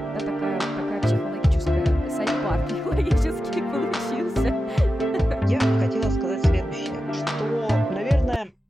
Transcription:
Already playing: D3 A#3 D4 G4 A#4 E5
0.19 closed hi-hat
0.41 D4 G4 A#4 E5
0.61 clap, closed hi-hat
1.02 A2 D4 F4 C5 E5, closed hi-hat
1.44 D2 D3 C4 F4 E5, kick, closed hi-hat
1.66 D2 D4 F4 C5 E5, closed hi-hat
1.86 D2, kick, closed hi-hat
2.27 D4 F4 C5 E5, clap, closed hi-hat
2.50 A1
2.69 closed hi-hat
2.92 C2
3.10 G1 G3 A#3 G4 A4 F5, kick, closed hi-hat
3.53 closed hi-hat
3.74 A#3 G4 A4 F5
3.94 clap, closed hi-hat
4.35 A1 A3 C4 G4 A4 E5, closed hi-hat
4.78 kick, closed hi-hat
4.99 C4 G4 A4 E5, closed hi-hat
5.19 A1, kick, closed hi-hat
5.42 G2
5.60 A2 C4 G4 A4 E5, clap, closed hi-hat
6.03 G1, closed hi-hat
6.43 E2 D3 A#3 D4 G4 A#4 E5, kick, closed hi-hat
6.86 closed hi-hat
7.07 D4 G4 A#4 E5
7.28 clap, closed hi-hat
7.69 A2 D4 F4 C5 E5, closed hi-hat
8.11 D2 D3 C4 F4 E5, kick, closed hi-hat
8.33 D4

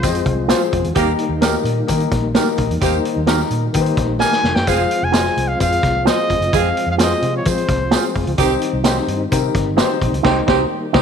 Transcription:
Already playing: F3 G#3 C4 F4 C5
0.03 F2 C4 F4 G4 D#5, kick, closed hi-hat, tambourine
0.10 G#4
0.15 closed hi-hat
0.26 C2, kick, closed hi-hat
0.48 C4 F4 G#4 C5, snare, closed hi-hat, tambourine
0.73 F1, kick, closed hi-hat
0.84 E2, closed hi-hat
0.95 D#2 D#3 G3 A#3 D#4 G4 A#4, kick, closed hi-hat, tambourine
1.19 closed hi-hat
1.29 D#2
1.41 A#3 D#4 G4 A#4, snare, closed hi-hat, tambourine
1.64 A#2, closed hi-hat
1.87 D#3 A#3 D#4 G4 A#4, kick, closed hi-hat, tambourine
2.00 closed hi-hat
2.12 A#1, kick, snare, closed hi-hat
2.34 A#3 D#4 G4 A#4, snare, closed hi-hat, tambourine
2.58 A#1, kick, closed hi-hat
2.70 E2, closed hi-hat
2.81 D#2 A#3 D#4 G4 C5, kick, closed hi-hat, tambourine
3.05 closed hi-hat
3.16 D#2
3.26 A#3 D#4 G4 A#4, snare, closed hi-hat, tambourine
3.40 snare
3.50 A#2, closed hi-hat
3.73 D#3 A#3 D#4 G4 B4, kick, closed hi-hat, tambourine
3.81 C5
3.86 closed hi-hat
3.97 A#1, kick, snare, closed hi-hat
4.19 G3 A#3 D#4 G4 A#4 G#5, snare, tambourine
4.33 snare
4.43 F1, snare
4.55 F#2 G5, snare
4.67 F1 F3 G#3 C4 F4 G#4 C5 F5, kick, closed hi-hat, tambourine
4.91 closed hi-hat
5.02 F1 G#5
5.12 C4 F4 G#4 C5 D#5, snare, closed hi-hat, tambourine
5.26 snare
5.37 C2, closed hi-hat
5.48 F5
5.59 F2 C4 F4 G#4 C5 F5, kick, closed hi-hat, tambourine
5.72 closed hi-hat
5.83 C2, kick, snare, closed hi-hat
6.05 C4 F4 G#4 C5, snare, closed hi-hat, tambourine
6.09 D#5
6.30 F1, kick, closed hi-hat
6.39 F#1, closed hi-hat
6.53 F2 C4 F4 G4 G#4 D#5 F5, kick, closed hi-hat, tambourine
6.60 G#4
6.77 closed hi-hat
6.86 F2
6.91 F5
6.98 C4 F4 G#4 C5, snare, closed hi-hat, tambourine
7.03 D#5
7.22 C3, closed hi-hat
7.37 C#5
7.45 F3 C4 F4 G#4 C5, kick, closed hi-hat, tambourine
7.58 closed hi-hat
7.69 C2, kick, snare, closed hi-hat
7.91 C4 F4 G#4 C5, snare, closed hi-hat, tambourine
8.15 F1, kick, open hi-hat
8.27 C#2, closed hi-hat
8.38 C2 D#3 G3 C4 D#4 G4 A#4, kick, closed hi-hat, tambourine
8.46 C5
8.62 closed hi-hat
8.73 C2
8.84 C4 D#4 G4 C5, snare, closed hi-hat, tambourine
8.97 snare
9.08 G2, closed hi-hat
9.31 C3 C4 D#4 G4 A#4, kick, closed hi-hat, tambourine
9.55 G1, kick, snare, closed hi-hat
9.77 C4 D#4 G4 B4 C5, snare, closed hi-hat, tambourine
9.84 C5
10.02 A#1, kick, closed hi-hat
10.12 C#2, closed hi-hat
10.23 C2 A#3 C4 D#4 G4 C5, kick, snare, crash
10.47 C2 C4 D#4 G4 C5, kick, snare
10.93 C2 C4 D#4 G4 C5, kick, snare

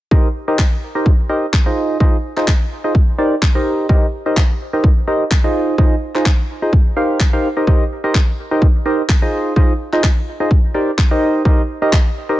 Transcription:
0.11 D#4 G4 A#4 C5 D#5, kick
0.48 D#4 G4 A#4 C5 D#5
0.59 kick, clap
0.95 D#4 G4 A#4 C5 D#5
1.06 kick
1.29 D#4 G4 A#4 C5 D#5
1.53 kick, clap
1.66 D#4 F4 G#4 C5 D#5
2.00 D#4 F4 G#4 C5 D#5, kick
2.37 D#4 F4 G#4 C5 D#5, clap
2.48 kick, clap
2.84 D#4 F4 G#4 C5 D#5
2.95 kick
3.18 D#4 G4 A#4 C5 D5
3.42 kick, clap
3.55 D#4 G4 A#4 C5 D#5
3.89 D#4 G4 A#4 C5 D#5, kick
4.26 D#4 G4 A#4 C5 D#5
4.37 kick, clap
4.73 D#4 G4 A#4 C5 D#5
4.84 kick
5.08 D#4 G4 A#4 C5 D#5
5.31 kick, clap
5.44 D#4 F4 G#4 C5 D#5
5.78 D#4 F4 G#4 C5 D#5, kick
6.15 D#4 F4 G#4 C5 D#5, clap
6.26 kick, clap
6.62 D#4 F4 G#4 C5 D#5
6.73 kick
6.97 D#4 G4 A#4 C5 F5
7.20 kick, clap
7.33 D#4 G4 A#4 C5 F5
7.57 D#4 G4 A#4 C5 D#5
7.67 D#4 G4 A#4 C5 D#5, kick
8.04 D#4 G4 A#4 C5 D#5
8.15 kick, clap
8.51 D#4 G4 A#4 C5 D#5
8.62 kick
8.86 D#4 G4 A#4 C5 D#5
9.09 kick, clap
9.22 D#4 F4 G#4 C5 D#5
9.56 D#4 F4 G#4 C5 D#5, kick
9.93 D#4 F4 G#4 C5 D#5, clap
10.04 kick, clap
10.40 D#4 F4 G#4 C5 D#5
10.51 kick
10.74 D#4 G4 A#4 C5 D5
10.98 kick, clap
11.11 D#4 G4 A#4 C5 D#5
11.45 D#4 G4 A#4 C5 D#5, kick
11.82 D#4 G4 A#4 C5 D#5
11.93 kick, clap
12.29 D#4 G4 A#4 C5 D#5

